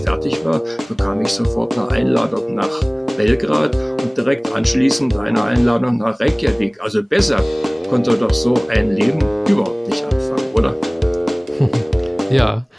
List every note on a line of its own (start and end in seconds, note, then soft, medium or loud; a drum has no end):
0.07 0.46 D#2 loud
0.07 kick medium
0.07 closed hi-hat medium
0.33 snare loud
0.33 closed hi-hat medium
0.53 0.75 A#2 medium
0.53 closed hi-hat medium
0.79 snare medium
0.79 closed hi-hat medium
0.99 1.38 G2 loud
0.99 kick loud
0.99 closed hi-hat medium
1.25 snare loud
1.25 closed hi-hat medium
1.45 1.67 A#2 medium
1.45 kick medium
1.45 closed hi-hat medium
1.71 1.87 B2 medium
1.71 snare loud
1.71 closed hi-hat medium
1.90 2.29 C3 loud
1.90 kick medium
1.90 closed hi-hat medium
2.16 snare loud
2.16 closed hi-hat medium
2.35 2.58 A#2 medium
2.35 closed hi-hat medium
2.62 2.79 D#3 medium
2.62 snare loud
2.62 closed hi-hat medium
2.82 3.21 C3 medium
2.82 kick loud
2.82 closed hi-hat medium
3.08 snare loud
3.08 closed hi-hat medium
3.28 3.50 A#2 medium
3.28 kick medium
3.28 closed hi-hat medium
3.54 3.71 B2 medium
3.54 snare loud
3.54 closed hi-hat medium
3.73 4.12 C3 loud
3.73 kick medium
3.73 closed hi-hat medium
3.99 snare loud
3.99 closed hi-hat medium
4.18 4.41 A#2 medium
4.18 closed hi-hat medium
4.45 4.62 A2 medium
4.45 snare loud
4.45 closed hi-hat medium
4.64 5.03 A#2 medium
4.64 kick loud
4.64 closed hi-hat medium
4.91 snare loud
4.91 closed hi-hat medium
5.10 5.49 G#2 medium
5.10 kick medium
5.10 closed hi-hat medium
5.36 snare loud
5.36 closed hi-hat medium
5.56 5.74 A#2 loud
5.56 kick loud
5.56 snare medium
5.56 crash medium
6.27 6.41 A#2 medium
6.27 kick loud
6.27 snare medium
6.47 6.65 A#2 loud
6.47 kick loud
6.47 snare loud
7.19 7.32 A#2 medium
7.19 kick loud
7.19 snare loud
7.19 crash medium
7.38 7.86 D#2 loud
7.38 kick medium
7.38 crash loud
7.64 snare loud
7.64 ride medium
7.84 8.06 G2 loud
7.84 ride medium
8.10 8.26 A#2 medium
8.10 snare loud
8.10 ride medium
8.29 8.68 D#2 loud
8.29 kick loud
8.29 ride medium
8.56 snare loud
8.56 ride medium
8.75 8.97 F#2 medium
8.75 kick loud
8.75 ride medium
9.01 9.18 G2 medium
9.01 snare loud
9.01 ride medium
9.20 9.59 G#2 loud
9.20 kick loud
9.20 ride medium
9.46 snare loud
9.46 ride medium
9.65 9.88 A#2 medium
9.65 ride medium
9.92 10.09 D3 medium
9.92 snare loud
9.92 ride medium
10.11 10.50 C3 loud
10.11 kick loud
10.11 ride medium
10.37 snare loud
10.37 ride medium
10.57 10.79 D#2 medium
10.57 kick medium
10.57 ride medium
10.83 10.99 E2 medium
10.83 snare loud
10.83 ride medium
11.02 11.41 F2 loud
11.02 kick loud
11.02 ride medium
11.28 snare loud
11.28 ride medium
11.47 11.70 D2 medium
11.47 ride medium
11.73 11.90 D#2 medium
11.73 snare loud
11.73 ride medium
11.93 12.15 F2 loud
11.93 kick loud
11.93 ride medium
12.19 12.36 G2 medium
12.19 snare loud
12.19 ride medium
12.38 12.50 G#2 medium
12.38 kick medium
12.38 ride medium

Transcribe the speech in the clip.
fertig war, bekam ich sofort eine Einladung nach Belgrad und direkt anschließend eine Einladung nach Reykjavik. Also besser konnte doch so ein Leben überhaupt nicht anfangen, oder? Ja,